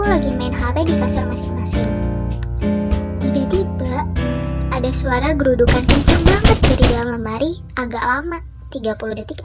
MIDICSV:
0, 0, Header, 1, 4, 480
1, 0, Start_track
1, 0, Key_signature, 0, "major"
1, 0, Tempo, 564972
1, 1464, Time_signature, 4, 2, 24, 8
1, 1464, Tempo, 601805
1, 2904, Tempo, 647249
1, 7105, End_track
2, 0, Start_track
2, 0, Title_t, "Nylon-string guitar"
2, 0, Program_c, 0, 24
2, 0, Note_on_c, 0, 46, 53
2, 40, Note_on_c, 0, 53, 48
2, 44, Note_on_c, 0, 56, 48
2, 49, Note_on_c, 0, 62, 57
2, 478, Note_off_c, 0, 46, 0
2, 502, Note_off_c, 0, 53, 0
2, 504, Note_off_c, 0, 56, 0
2, 507, Note_off_c, 0, 62, 0
2, 513, Note_on_c, 0, 41, 53
2, 748, Note_on_c, 0, 53, 64
2, 754, Note_on_c, 0, 56, 57
2, 764, Note_on_c, 0, 62, 62
2, 1431, Note_off_c, 0, 53, 0
2, 1434, Note_off_c, 0, 56, 0
2, 1439, Note_off_c, 0, 62, 0
2, 1448, Note_off_c, 0, 41, 0
2, 1472, Note_on_c, 0, 46, 56
2, 1475, Note_on_c, 0, 53, 54
2, 1475, Note_on_c, 0, 56, 54
2, 1479, Note_on_c, 0, 62, 56
2, 1934, Note_off_c, 0, 53, 0
2, 1934, Note_off_c, 0, 56, 0
2, 1935, Note_off_c, 0, 62, 0
2, 2174, Note_on_c, 0, 53, 54
2, 2177, Note_on_c, 0, 56, 55
2, 2179, Note_on_c, 0, 62, 57
2, 2391, Note_off_c, 0, 46, 0
2, 2409, Note_on_c, 0, 41, 49
2, 2619, Note_off_c, 0, 53, 0
2, 2619, Note_off_c, 0, 56, 0
2, 2621, Note_off_c, 0, 62, 0
2, 2646, Note_on_c, 0, 53, 54
2, 2653, Note_on_c, 0, 56, 57
2, 2657, Note_on_c, 0, 62, 55
2, 3334, Note_off_c, 0, 53, 0
2, 3337, Note_off_c, 0, 56, 0
2, 3338, Note_off_c, 0, 62, 0
2, 3352, Note_off_c, 0, 41, 0
2, 3370, Note_on_c, 0, 48, 57
2, 3387, Note_on_c, 0, 52, 64
2, 3399, Note_on_c, 0, 59, 59
2, 3411, Note_on_c, 0, 62, 65
2, 5965, Note_off_c, 0, 48, 0
2, 5983, Note_off_c, 0, 52, 0
2, 5994, Note_off_c, 0, 59, 0
2, 6006, Note_off_c, 0, 62, 0
2, 7105, End_track
3, 0, Start_track
3, 0, Title_t, "Upright bass"
3, 0, Program_c, 1, 32
3, 0, Note_on_c, 1, 34, 85
3, 227, Note_off_c, 1, 34, 0
3, 262, Note_on_c, 1, 41, 82
3, 481, Note_off_c, 1, 41, 0
3, 500, Note_on_c, 1, 41, 82
3, 945, Note_off_c, 1, 41, 0
3, 984, Note_on_c, 1, 41, 87
3, 1434, Note_off_c, 1, 41, 0
3, 1467, Note_on_c, 1, 34, 88
3, 2140, Note_off_c, 1, 34, 0
3, 2173, Note_on_c, 1, 41, 80
3, 2396, Note_off_c, 1, 41, 0
3, 2411, Note_on_c, 1, 41, 83
3, 2872, Note_off_c, 1, 41, 0
3, 2908, Note_on_c, 1, 41, 83
3, 3349, Note_off_c, 1, 41, 0
3, 3376, Note_on_c, 1, 36, 78
3, 5786, Note_off_c, 1, 36, 0
3, 7105, End_track
4, 0, Start_track
4, 0, Title_t, "Drums"
4, 25, Note_on_c, 9, 42, 42
4, 32, Note_on_c, 9, 82, 54
4, 110, Note_off_c, 9, 42, 0
4, 117, Note_off_c, 9, 82, 0
4, 261, Note_on_c, 9, 82, 61
4, 262, Note_on_c, 9, 36, 20
4, 263, Note_on_c, 9, 42, 25
4, 346, Note_off_c, 9, 82, 0
4, 347, Note_off_c, 9, 36, 0
4, 348, Note_off_c, 9, 42, 0
4, 497, Note_on_c, 9, 42, 39
4, 497, Note_on_c, 9, 82, 60
4, 499, Note_on_c, 9, 36, 56
4, 582, Note_off_c, 9, 42, 0
4, 582, Note_off_c, 9, 82, 0
4, 584, Note_off_c, 9, 36, 0
4, 729, Note_on_c, 9, 82, 24
4, 733, Note_on_c, 9, 37, 60
4, 733, Note_on_c, 9, 42, 26
4, 814, Note_off_c, 9, 82, 0
4, 818, Note_off_c, 9, 37, 0
4, 818, Note_off_c, 9, 42, 0
4, 978, Note_on_c, 9, 42, 45
4, 1063, Note_off_c, 9, 42, 0
4, 1211, Note_on_c, 9, 82, 59
4, 1221, Note_on_c, 9, 36, 21
4, 1224, Note_on_c, 9, 42, 26
4, 1296, Note_off_c, 9, 82, 0
4, 1306, Note_off_c, 9, 36, 0
4, 1309, Note_off_c, 9, 42, 0
4, 1455, Note_on_c, 9, 82, 59
4, 1467, Note_on_c, 9, 36, 57
4, 1472, Note_on_c, 9, 37, 56
4, 1472, Note_on_c, 9, 42, 41
4, 1536, Note_off_c, 9, 82, 0
4, 1547, Note_off_c, 9, 36, 0
4, 1552, Note_off_c, 9, 37, 0
4, 1552, Note_off_c, 9, 42, 0
4, 1698, Note_on_c, 9, 82, 26
4, 1705, Note_on_c, 9, 42, 26
4, 1777, Note_off_c, 9, 82, 0
4, 1785, Note_off_c, 9, 42, 0
4, 1928, Note_on_c, 9, 82, 53
4, 1935, Note_on_c, 9, 42, 41
4, 2008, Note_off_c, 9, 82, 0
4, 2015, Note_off_c, 9, 42, 0
4, 2170, Note_on_c, 9, 42, 25
4, 2172, Note_on_c, 9, 36, 22
4, 2174, Note_on_c, 9, 82, 63
4, 2250, Note_off_c, 9, 42, 0
4, 2251, Note_off_c, 9, 36, 0
4, 2254, Note_off_c, 9, 82, 0
4, 2413, Note_on_c, 9, 36, 51
4, 2413, Note_on_c, 9, 37, 52
4, 2413, Note_on_c, 9, 42, 36
4, 2415, Note_on_c, 9, 82, 56
4, 2492, Note_off_c, 9, 36, 0
4, 2493, Note_off_c, 9, 37, 0
4, 2493, Note_off_c, 9, 42, 0
4, 2494, Note_off_c, 9, 82, 0
4, 2654, Note_on_c, 9, 42, 26
4, 2660, Note_on_c, 9, 82, 24
4, 2734, Note_off_c, 9, 42, 0
4, 2740, Note_off_c, 9, 82, 0
4, 2902, Note_on_c, 9, 82, 52
4, 2904, Note_on_c, 9, 37, 53
4, 2904, Note_on_c, 9, 42, 38
4, 2976, Note_off_c, 9, 82, 0
4, 2978, Note_off_c, 9, 37, 0
4, 2978, Note_off_c, 9, 42, 0
4, 3135, Note_on_c, 9, 42, 24
4, 3136, Note_on_c, 9, 36, 23
4, 3143, Note_on_c, 9, 82, 54
4, 3209, Note_off_c, 9, 42, 0
4, 3210, Note_off_c, 9, 36, 0
4, 3217, Note_off_c, 9, 82, 0
4, 3370, Note_on_c, 9, 49, 59
4, 3373, Note_on_c, 9, 36, 66
4, 3378, Note_on_c, 9, 82, 83
4, 3444, Note_off_c, 9, 49, 0
4, 3447, Note_off_c, 9, 36, 0
4, 3453, Note_off_c, 9, 82, 0
4, 7105, End_track
0, 0, End_of_file